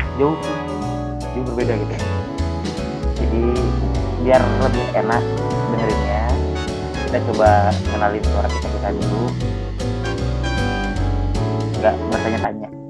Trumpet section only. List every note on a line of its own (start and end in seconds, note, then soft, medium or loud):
0.43 0.60 F#4 medium
0.43 0.61 C#5 medium
0.43 0.60 D5 medium
0.43 0.61 G#5 medium
1.99 2.17 G#4 medium
1.99 2.16 B4 medium
1.99 2.17 C#5 medium
1.99 2.17 A5 medium
4.35 4.73 F#4 medium
4.35 4.73 A#4 medium
4.35 4.73 E5 medium
4.35 4.74 G5 loud
4.72 4.90 D4 medium
4.72 4.90 B4 medium
4.72 4.90 C#5 medium
4.72 4.90 A5 loud
5.77 6.27 D4 medium
5.77 6.27 B4 medium
5.77 6.27 C#5 medium
5.77 6.27 B5 medium
6.56 6.64 D#4 medium
6.56 6.64 A4 medium
6.56 6.64 C#5 medium
6.56 6.64 F#5 loud
6.94 7.03 F#4 medium
6.94 7.03 A4 medium
6.94 7.03 C5 medium
6.94 7.03 G#5 loud
7.85 8.02 E4 medium
7.85 8.02 B4 medium
7.85 8.02 C#5 medium
7.85 8.02 G#5 medium
8.49 8.58 E4 medium
8.49 8.58 B4 medium
8.49 8.58 C#5 medium
8.49 8.58 B5 loud
10.03 10.13 F4 medium
10.03 10.13 B4 medium
10.03 10.13 C#5 medium
10.03 10.13 G5 loud
10.43 10.93 B4 medium
10.43 10.93 C#5 medium
10.43 10.93 G5 loud
12.12 12.45 F#4 medium
12.12 12.45 A4 medium
12.12 12.45 E5 medium
12.12 12.45 G#5 loud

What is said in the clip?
Jauh sih. Jauh berbeda gitu. Jadi biar lebih enak dengerinnya kita coba kenalin suara kita kita dulu. Nggak bertanya-tanya.